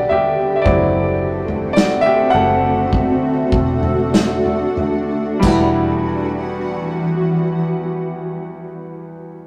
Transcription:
Already playing: D3 G3 B3 D4 F#4 G4 B4 D5
0.09 G4 E5, floor tom
0.56 E5
0.62 F#3 C4 D5
0.66 F#1 A3 C4 E4 F#4, kick, floor tom
1.48 floor tom
1.73 D5, snare, tambourine
1.79 F#4
2.01 E5
2.06 G4
2.30 F#5
2.34 F#1 A4, floor tom
2.93 D4, kick, floor tom
3.52 E1, kick
3.83 floor tom
4.14 snare, tambourine
4.46 floor tom
4.77 floor tom
5.40 E1 E2 E3 G3 B3 E4 F#4, kick, floor tom, tambourine, splash
5.47 F#4

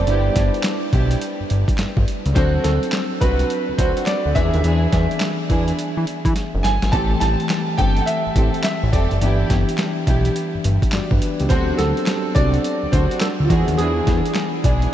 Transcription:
Already playing: D5
0.07 G1 G3 B3 D4 E4 G4 B4, closed hi-hat
0.36 G1, kick, snare, closed hi-hat
0.54 closed hi-hat
0.63 snare, clap, closed hi-hat
0.92 B1 B3 E4 G4, kick, closed hi-hat
1.11 closed hi-hat
1.22 closed hi-hat
1.40 G1
1.50 G1, closed hi-hat
1.68 kick, closed hi-hat
1.78 G1, snare, clap, closed hi-hat
1.97 G1, kick
2.08 closed hi-hat
2.26 C#2, closed hi-hat
2.35 D2 F#3 C4 D4 F#4 A4 C5, kick, closed hi-hat
2.64 D2 A4, snare, closed hi-hat
2.83 closed hi-hat
2.92 snare, clap, closed hi-hat
3.21 C2 C4 D4 F#4 B4, kick, closed hi-hat
3.39 closed hi-hat
3.50 closed hi-hat
3.69 D2
3.78 D2 C4 D4 F#4 C5, kick, closed hi-hat
3.97 closed hi-hat
4.06 D5, snare, clap, closed hi-hat
4.26 D2
4.35 E2 E3 B3 D4 E4 G#4 E5, kick, closed hi-hat
4.54 D#2, closed hi-hat
4.64 E2 D4 E4 G#4, closed hi-hat
4.93 E2, kick, snare, closed hi-hat
5.11 closed hi-hat
5.20 snare, clap, closed hi-hat
5.49 E2 D4 E4 G#4, kick, closed hi-hat
5.68 closed hi-hat
5.79 closed hi-hat
5.97 E3
6.07 closed hi-hat
6.25 E3, kick, closed hi-hat
6.36 snare, closed hi-hat
6.54 F#1
6.63 G1 G#5, snare, closed hi-hat
6.82 G#1, snare, closed hi-hat
6.92 A1 E3 A3 C4 G4 A4 A5, kick, closed hi-hat
7.20 A1 A5, snare, closed hi-hat
7.40 closed hi-hat
7.49 snare, clap, closed hi-hat
7.78 G1 C4 G4 A4 G5, kick, closed hi-hat
7.97 closed hi-hat
8.01 F#5
8.06 E5, closed hi-hat
8.26 A1
8.36 A1 C4 G4 A4, kick, closed hi-hat
8.54 closed hi-hat
8.63 E5, snare, clap, closed hi-hat
8.83 A1
8.92 F1 C4 G4 A4 D5, kick, closed hi-hat
9.11 F#1, closed hi-hat
9.21 G1 E3 B3 D4 E4 G4, closed hi-hat
9.50 G1, kick, snare, closed hi-hat
9.69 closed hi-hat
9.78 snare, clap, closed hi-hat
10.07 B1 B3 E4 G4, kick, closed hi-hat
10.25 closed hi-hat
10.36 closed hi-hat
10.54 G1
10.64 G1, closed hi-hat
10.82 kick, closed hi-hat
10.92 G1 F#4 D5, snare, clap, closed hi-hat
11.11 G1 D4 B4, kick
11.22 closed hi-hat
11.40 C#2 B3 G4, closed hi-hat
11.49 D2 F#3 C4 D4 F#4 A4 C5, kick, closed hi-hat
11.77 D2 A4, snare, closed hi-hat
11.97 closed hi-hat
12.06 snare, clap, closed hi-hat
12.35 C2 C4 D4 F#4 D5, kick, closed hi-hat
12.54 closed hi-hat
12.64 closed hi-hat
12.83 D2
12.92 D2 C4 D4 F#4 C5, kick, closed hi-hat
13.11 closed hi-hat
13.20 A4, snare, clap, closed hi-hat
13.40 D2 F4
13.49 E2 E3 B3 D4 E4 F#4 G#4, kick, closed hi-hat
13.68 D#2, closed hi-hat
13.77 E2 D4 E4 G#4, closed hi-hat
14.07 E2, kick, snare, closed hi-hat
14.26 closed hi-hat
14.35 snare, clap, closed hi-hat
14.64 B1 D4 E4 G#4 D5, kick, closed hi-hat
14.82 closed hi-hat

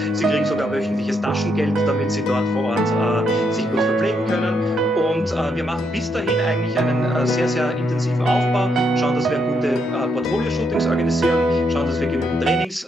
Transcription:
Already playing: G#2 D#3 G#3 B3 D#4 B4 C#5
0.24 B3 D#5
1.25 G#2 D#3 G#3 B3
1.75 D#4 B4
2.26 G#2 B4
2.76 A2 E3 A3 B3 A4
3.26 B3 E4 B4
3.77 C#5
4.28 B3
4.77 B4
5.28 E2
5.78 E4
6.27 A2 B4
6.77 B2 D#3 F#3 B3 D#5
7.28 B3 D#4 B4
7.77 B2
8.26 B3 F#5
8.76 D#3 F#3 B3 F#5
9.25 B2 D#5
9.76 D#4
10.25 D#2 B4
10.74 E2 G#3 B3 E4
11.22 B3 E4 B4
12.22 B3
12.47 F#5

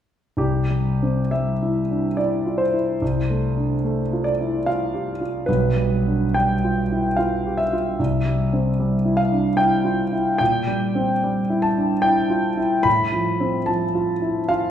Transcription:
0.37 C2 G4
0.70 G3
1.03 C4
1.31 G3 E5
1.62 E4
1.90 D4
2.17 E4 D5
2.46 F4
2.58 C5
2.73 E4
3.02 C2
3.30 A3
3.57 D4
3.84 A3
4.13 F4
4.24 D5
4.41 E4
4.66 F4 F5
4.94 G4
5.21 F4
5.46 B1 B4
5.76 G3
6.07 D4
6.34 G3 G5
6.64 F4
6.92 E4
7.16 F4 F5
7.46 G4
7.57 E5
7.73 F4
7.99 C2
8.26 G3
8.53 C4
8.79 G3
9.05 E4
9.17 F5
9.32 D4
9.57 E4 G5
9.85 F4
10.12 E4
10.38 A#2 G5
10.67 G3
10.95 C4
11.23 G3
11.50 E4
11.62 A5
11.77 D4
12.02 E4 G5
12.30 F4
12.57 E4
12.83 A2 B5
13.12 F3
13.40 C4
13.66 F3 A5
13.95 F4
14.22 E4
14.49 F4 F5

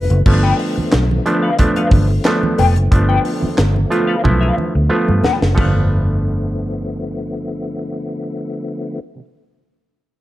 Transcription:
Already playing: D3 F3 A3 B3 B4
0.10 F#1, muted clean electric guitar stroke, closed hi-hat
0.26 G1 D3 F3 A3 B3 C#4, muted clean electric guitar stroke, kick, crash, muted conga, low conga
0.34 D4
0.43 A4 B4 G5, muted conga
0.59 muted clean electric guitar stroke, open hi-hat
0.76 muted clean electric guitar stroke, muted fingered electric bass stroke, high conga
0.91 B1, muted clean electric guitar stroke, snare, clap, closed hi-hat
1.09 muted clean electric guitar stroke, muted conga, high conga
1.26 F3 A3 B3 D4, closed hi-hat
1.42 A4 B4 F5
1.59 F3 A3 B3 D4, kick, closed hi-hat, muted conga, low conga
1.76 A4 B4 F5, closed hi-hat, muted conga
1.91 G1, muted clean electric guitar stroke, kick, open hi-hat, high conga
2.11 muted clean electric guitar stroke
2.25 F3 A3 B3 D4, muted clean electric guitar stroke, snare, clap, closed hi-hat
2.43 muted clean electric guitar stroke, muted conga, high conga
2.58 F1 A4 B4 G5, open hi-hat, low conga
2.76 F#1, muted clean electric guitar stroke, closed hi-hat
2.91 G1 F3 A3 B3 D4, muted clean electric guitar stroke, kick, closed hi-hat, muted conga, low conga
3.09 A4 B4 G5, muted conga
3.25 muted clean electric guitar stroke, open hi-hat
3.42 muted clean electric guitar stroke, muted fingered electric bass stroke, high conga
3.56 G1, muted clean electric guitar stroke, snare, clap, closed hi-hat, muted conga
3.74 muted clean electric guitar stroke, muted conga, high conga
3.90 F3 A3 B3 F4, closed hi-hat
4.07 A4 B4 F5
4.24 B1 F3 A3 B3 E4, muted clean electric guitar stroke, kick, low conga
4.41 A4 B4 F5, muted conga
4.57 muted clean electric guitar stroke, high conga
4.75 D2, muted clean electric guitar stroke
4.90 F3 A3 B3 F4, muted clean electric guitar stroke
5.08 G2, muted clean electric guitar stroke, high conga
5.23 A4 B4 G5, snare, low conga
5.42 F#1, snare
5.55 G1 D3 F3 A3 B3 A4 B4, kick, floor tom, splash, high conga
5.59 D4 F5

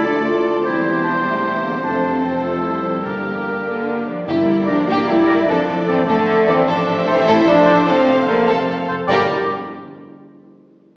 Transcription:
Already playing: D2 D3 F3 A3 D4 A4 D5
0.04 A2 A3 D4 A4 D5
0.25 A3 F4 A4
0.46 D4
0.65 E1 E2 C3 G3 C4 E4 G4 C5
0.85 G3
1.04 F3 D4 C5
1.23 C3 A3 G4
1.63 D3 G3 A#3
1.83 F1 F2 C3 F3 A3 D4 A4
2.04 A3
2.23 E3 C4 C5
2.43 C3 A3 F4 A4
2.64 G3 E4 C5
2.85 A3
3.04 G1 G2 D3 G3 A#3 D4 G4 A#4
3.26 G3
3.46 G4
3.66 D3 A#3 A#4
4.08 F3 G3 D4 D5
4.27 G2 D3 G3 A#3 E4 G4 A#4 D5 E5
4.39 D3
4.49 G2 A#3 G4
4.58 D4
4.66 G2 F3 D4 G4 A#4 D5
4.70 G4 D5
4.78 A#4
4.87 G2 A#3 G4 D5 G5
4.98 G5
5.07 G2 G3 E4 G4 D5 E5
5.18 A#4
5.27 G2 G4 A#4 D5
5.39 A#3
5.48 F2 F3 A3 D4 A4 D5
5.58 F3
5.67 F2 A3 A4
5.78 D4
5.87 F2 E3 C4 A4 C5 D5
5.98 D4
6.07 F2 D3 A3 A4 D5
6.18 A5
6.28 F2 A4 D5
6.38 A4
6.47 F2 E3 C4 D4 A4 C5 D5
6.58 A3
6.65 A1 A2 C3 F3 D4 A4 C5 D5 E5
6.78 E4
6.87 A1 A3 A4
6.98 C4
7.05 A1 E3 C4 A4 C5
7.17 C4
7.24 A1 A3 E4 A4 C5 E5
7.29 E4
7.38 A5
7.45 A1 F3 D4 A4 C5 D5
7.57 A4
7.66 A1 A4 C5
7.77 A3
7.85 F1 F2 F3 A3 C4 A4 C5 F5
7.96 C3
8.06 F1 A3 A4
8.16 C4
8.27 F1 D3 A#3 A4 A#4 C5
8.37 C4
8.47 F1 F3 C4 A4 C5
8.57 A5
8.67 F1 A4 C5
8.78 A4
8.88 F1 C4 A4 C5
8.99 A3
9.06 G2 D3 G3 A#3 G4 A#4 D5 G5
9.10 G1 G3 G4 A#4

